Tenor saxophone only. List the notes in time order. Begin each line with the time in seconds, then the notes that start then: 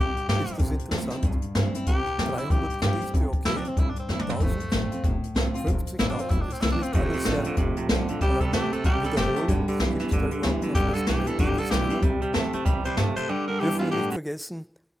Already playing: G4
0.29 G4
1.87 G4
2.37 E4
2.50 G4
2.82 G4
3.46 E4
3.57 D4
3.68 C4
3.79 E4
3.90 D4
3.99 C4
4.10 E4
4.21 D4
4.31 C4
4.43 A3
5.99 E4
6.09 D4
6.20 C4
6.29 E4
6.41 D4
6.52 C4
6.61 E4
6.72 D4
6.82 C4
6.93 A3
8.22 G4
8.40 A4
8.53 G4
8.73 A4
8.85 G4
9.05 A4
9.18 G4
10.75 G4
10.94 A4
11.08 G4
11.27 A4
11.39 G4
11.59 A4
11.71 G4
12.85 C5
13.16 C5
13.30 G4
13.47 A#4
13.60 G4
13.79 F4
13.90 G4
14.10 F#4